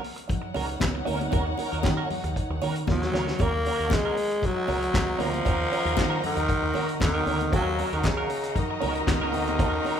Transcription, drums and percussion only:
0.04 open hi-hat
0.17 closed hi-hat
0.29 kick, closed hi-hat, low conga
0.55 open hi-hat, muted conga
0.69 closed hi-hat
0.80 kick, snare, clap, closed hi-hat, high conga
1.06 open hi-hat, high conga
1.21 closed hi-hat, high conga
1.32 kick, closed hi-hat, muted conga
1.57 open hi-hat, muted conga
1.73 closed hi-hat
1.83 kick, snare, clap, closed hi-hat, high conga
2.10 open hi-hat, low conga
2.24 closed hi-hat
2.36 kick, closed hi-hat
2.62 open hi-hat, muted conga
2.76 closed hi-hat
2.87 kick, snare, high conga
3.02 snare
3.13 snare, high conga
3.28 snare
3.39 kick, closed hi-hat, muted conga
3.66 open hi-hat
3.80 closed hi-hat
3.90 kick, snare, clap, closed hi-hat, high conga
4.17 open hi-hat
4.31 closed hi-hat
4.42 kick, closed hi-hat, low conga
4.68 open hi-hat, muted conga
4.82 closed hi-hat
4.94 kick, snare, clap, closed hi-hat, high conga
5.20 open hi-hat, high conga
5.34 closed hi-hat, high conga
5.45 kick, closed hi-hat, muted conga
5.72 open hi-hat
5.87 closed hi-hat
5.97 kick, snare, clap, closed hi-hat, high conga
6.23 open hi-hat, low conga
6.37 closed hi-hat
6.49 kick, closed hi-hat
6.74 open hi-hat, muted conga
6.89 closed hi-hat
7.00 kick, snare, clap, closed hi-hat, high conga
7.26 open hi-hat, high conga
7.41 closed hi-hat, high conga
7.53 kick, closed hi-hat, muted conga
7.79 open hi-hat, muted conga
7.93 closed hi-hat
8.03 kick, snare, clap, closed hi-hat, high conga
8.30 open hi-hat
8.44 closed hi-hat
8.56 kick, closed hi-hat, low conga
8.81 open hi-hat, muted conga
8.95 closed hi-hat
9.07 kick, snare, clap, closed hi-hat, high conga
9.33 open hi-hat, high conga
9.48 closed hi-hat, high conga
9.59 kick, closed hi-hat, muted conga
9.85 open hi-hat, muted conga

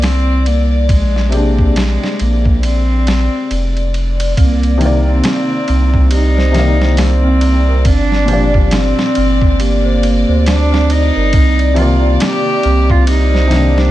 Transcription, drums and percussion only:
0.02 snare, open hi-hat
0.46 ride
0.89 kick, ride
1.16 snare
1.32 ride
1.59 kick
1.76 snare, ride
2.04 snare
2.19 ride
2.45 kick
2.63 ride
3.07 snare, ride
3.51 ride
3.77 ride
3.94 ride
4.20 ride
4.37 kick, ride
4.63 ride
4.81 ride
5.24 snare, ride
5.68 ride
5.94 kick
6.11 ride
6.38 snare
6.54 snare, ride
6.81 snare
6.97 snare, open hi-hat
7.41 ride
7.85 kick, ride
8.12 snare
8.28 ride
8.54 kick
8.71 snare, ride
8.99 snare
9.15 ride
9.42 kick
9.60 ride
10.03 ride
10.46 snare, ride
10.74 snare
10.90 ride
11.33 kick, ride
11.59 ride
11.76 ride
12.20 snare, ride
12.63 ride
12.90 kick
13.07 ride
13.34 snare
13.51 snare, ride
13.78 snare

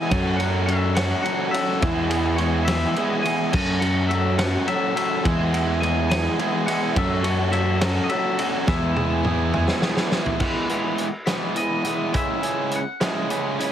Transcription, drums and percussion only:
0.11 kick, ride
0.40 ride
0.68 ride
0.97 snare, ride
1.26 ride
1.54 ride
1.82 kick, ride
2.11 ride
2.38 ride
2.68 snare, ride
2.96 ride
3.25 ride
3.53 kick, crash
3.82 ride
4.11 ride
4.39 snare, ride
4.68 ride
4.97 ride
5.25 kick, ride
5.54 ride
5.83 ride
6.11 snare, ride
6.39 ride
6.68 ride
6.96 kick, ride
7.24 ride
7.53 ride
7.81 snare, ride
8.09 ride
8.39 ride
8.67 kick, snare
8.96 high tom
9.25 mid tom
9.54 mid tom
9.68 snare
9.82 snare
9.97 snare
10.12 snare
10.26 floor tom
10.40 kick, crash
10.69 closed hi-hat
10.98 closed hi-hat
11.27 snare, closed hi-hat
11.56 closed hi-hat
11.85 closed hi-hat
12.14 kick, closed hi-hat
12.43 closed hi-hat
12.71 closed hi-hat
13.01 snare, closed hi-hat
13.30 closed hi-hat
13.60 closed hi-hat

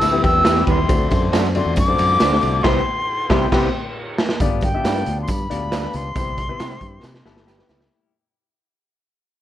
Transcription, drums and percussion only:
0.01 ride, tambourine, muted conga, high conga
0.24 kick, ride, tambourine
0.37 high conga
0.45 snare, ride, tambourine
0.56 snare, ride, high conga
0.67 kick, ride, tambourine, low conga
0.89 kick, ride, tambourine, muted conga
1.02 muted conga
1.11 kick, ride, tambourine
1.33 snare, ride, tambourine, high conga
1.44 snare, muted conga, high conga
1.55 ride, tambourine, low conga
1.76 kick, ride, tambourine, muted conga, high conga
1.88 muted conga
1.98 ride, tambourine
2.10 high conga
2.19 snare, ride, tambourine, muted conga
2.30 snare, muted conga, high conga
2.41 ride, tambourine, low conga
2.64 kick, snare, crash
3.30 kick, snare
3.52 kick, snare, crash
4.18 snare
4.29 snare
4.40 kick, closed hi-hat, tambourine, low conga
4.50 high conga
4.61 kick, closed hi-hat, tambourine
4.84 snare, closed hi-hat, tambourine, muted conga, high conga
4.95 closed hi-hat, high conga
5.05 closed hi-hat, tambourine, low conga
5.27 kick, closed hi-hat, tambourine, high conga
5.39 muted conga
5.51 closed hi-hat, tambourine
5.62 high conga
5.72 snare, closed hi-hat, tambourine
5.84 muted conga, high conga
5.93 closed hi-hat, tambourine, low conga
6.15 kick, closed hi-hat, tambourine, muted conga, low conga
6.27 muted conga, high conga
6.37 kick, closed hi-hat, tambourine
6.59 snare, closed hi-hat, tambourine, high conga
6.70 snare, closed hi-hat, muted conga, high conga
6.81 kick, closed hi-hat, tambourine, low conga
7.03 snare, tambourine, muted conga, high conga
7.15 snare
7.26 snare, tambourine
7.37 snare, high conga
7.48 snare, tambourine
7.59 snare, high conga
7.69 snare, tambourine, low conga
7.81 snare

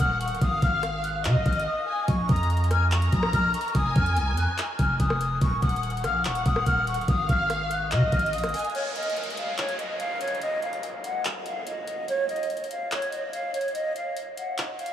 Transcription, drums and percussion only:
0.21 closed hi-hat
0.28 closed hi-hat
0.35 closed hi-hat
0.41 kick, closed hi-hat
0.62 kick, closed hi-hat
0.83 cross-stick, closed hi-hat
1.04 closed hi-hat
1.25 clap, closed hi-hat
1.46 kick, closed hi-hat
1.53 closed hi-hat
1.60 closed hi-hat
2.08 kick, closed hi-hat
2.29 kick, closed hi-hat
2.36 closed hi-hat
2.43 closed hi-hat
2.50 closed hi-hat
2.57 closed hi-hat
2.64 closed hi-hat
2.71 cross-stick, closed hi-hat
2.92 clap, closed hi-hat
3.02 closed hi-hat
3.12 kick, closed hi-hat
3.23 cross-stick
3.33 kick, closed hi-hat
3.54 closed hi-hat
3.61 closed hi-hat
3.68 closed hi-hat
3.75 kick, closed hi-hat
3.96 kick, closed hi-hat
4.06 closed hi-hat
4.17 closed hi-hat
4.37 closed hi-hat
4.58 clap, closed hi-hat
4.79 kick, closed hi-hat
5.00 kick, closed hi-hat
5.10 cross-stick
5.21 closed hi-hat
5.41 kick, closed hi-hat
5.62 kick, closed hi-hat
5.69 closed hi-hat
5.76 closed hi-hat
5.83 closed hi-hat
5.90 closed hi-hat
5.97 closed hi-hat
6.04 cross-stick, closed hi-hat
6.25 clap, closed hi-hat
6.35 closed hi-hat
6.46 kick, closed hi-hat
6.56 cross-stick
6.66 kick, closed hi-hat
6.87 closed hi-hat
6.94 closed hi-hat
7.01 closed hi-hat
7.08 kick, closed hi-hat
7.29 kick, closed hi-hat
7.50 cross-stick, closed hi-hat
7.71 closed hi-hat
7.91 clap, closed hi-hat
8.12 kick, closed hi-hat
8.19 closed hi-hat
8.26 closed hi-hat
8.33 closed hi-hat
8.38 closed hi-hat
8.44 cross-stick, closed hi-hat
8.49 closed hi-hat
8.54 closed hi-hat, open hi-hat
8.59 closed hi-hat
8.64 closed hi-hat
8.70 closed hi-hat
8.75 closed hi-hat
8.96 closed hi-hat
9.03 closed hi-hat
9.10 closed hi-hat
9.17 closed hi-hat
9.23 closed hi-hat
9.30 closed hi-hat
9.37 closed hi-hat
9.58 clap, closed hi-hat
9.69 closed hi-hat
9.79 closed hi-hat
10.00 closed hi-hat
10.21 closed hi-hat
10.28 closed hi-hat
10.35 closed hi-hat
10.42 closed hi-hat
10.62 closed hi-hat
10.73 closed hi-hat
10.83 closed hi-hat
11.04 closed hi-hat
11.25 clap, closed hi-hat
11.46 closed hi-hat
11.67 closed hi-hat
11.88 closed hi-hat
12.08 closed hi-hat
12.29 closed hi-hat
12.36 closed hi-hat
12.43 closed hi-hat
12.50 closed hi-hat
12.57 closed hi-hat
12.64 closed hi-hat
12.71 closed hi-hat
12.92 clap, closed hi-hat
13.02 closed hi-hat
13.12 closed hi-hat
13.33 closed hi-hat
13.54 closed hi-hat
13.61 closed hi-hat
13.68 closed hi-hat
13.75 closed hi-hat
13.96 closed hi-hat
14.17 closed hi-hat
14.37 closed hi-hat
14.58 clap, closed hi-hat
14.79 closed hi-hat
14.86 closed hi-hat

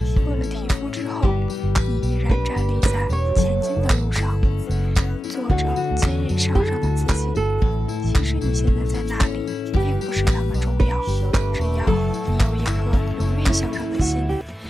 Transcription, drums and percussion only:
0.16 kick
0.44 tambourine
0.69 kick, clap, tambourine
0.96 tambourine
1.23 kick
1.50 tambourine
1.76 kick, clap, tambourine
2.03 tambourine
2.30 kick
2.57 tambourine
2.82 kick, clap, tambourine
3.10 tambourine
3.37 kick
3.63 tambourine
3.90 kick, clap, tambourine
4.16 clap, tambourine
4.43 kick
4.71 tambourine
4.95 kick, clap, tambourine
5.24 tambourine
5.50 kick
5.76 tambourine
6.03 kick, clap, tambourine
6.29 tambourine
6.56 kick
6.83 tambourine
7.08 kick, clap, tambourine
7.36 tambourine
7.62 kick
7.89 tambourine
8.15 kick, clap, tambourine
8.41 tambourine
8.68 kick
8.94 tambourine
9.21 kick, clap, tambourine
9.47 tambourine
9.74 kick
10.01 tambourine
10.27 kick, clap, tambourine
10.54 tambourine
10.81 kick
11.08 tambourine
11.33 kick, clap, tambourine
11.61 tambourine
11.87 kick
12.14 tambourine
12.40 kick, clap, tambourine
12.66 clap, tambourine
12.93 kick
13.20 tambourine
13.45 kick, clap, tambourine
13.73 tambourine
13.99 kick

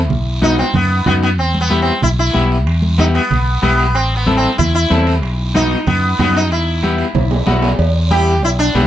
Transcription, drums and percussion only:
0.10 low conga, long guiro
0.42 high conga, short guiro
0.58 short guiro
0.74 low conga, long guiro
1.06 high conga, low conga, short guiro
1.23 short guiro
1.38 long guiro
1.55 high conga
1.70 high conga, short guiro
1.87 short guiro
2.02 low conga, long guiro
2.34 high conga, short guiro
2.51 short guiro
2.67 high timbale, long guiro
2.82 high conga
2.98 high conga, high timbale, short guiro
3.15 high timbale, short guiro
3.31 low conga, high timbale, long guiro
3.63 high conga, high timbale, short guiro
3.79 high timbale, short guiro
3.95 high timbale, long guiro
4.27 high conga, high timbale, short guiro
4.43 high timbale, short guiro
4.59 low conga, high timbale, long guiro
4.91 high conga, high timbale, low timbale, short guiro
5.07 high timbale, short guiro
5.23 high timbale, long guiro
5.55 high conga, high timbale, short guiro
5.71 high timbale, short guiro
5.87 low conga, high timbale, long guiro
6.19 high conga, low conga, high timbale, low timbale, short guiro
6.35 high timbale, short guiro
6.51 high timbale, long guiro
6.83 high conga, high timbale, short guiro
6.98 high timbale, short guiro
7.15 low conga, high timbale, long guiro
7.31 low timbale
7.47 high conga, low timbale, short guiro
7.62 low timbale, short guiro
7.79 cowbell, high conga, long guiro
8.11 cowbell, high conga, short guiro
8.27 short guiro
8.43 cowbell, high conga, long guiro
8.75 cowbell, high conga, low timbale, short guiro

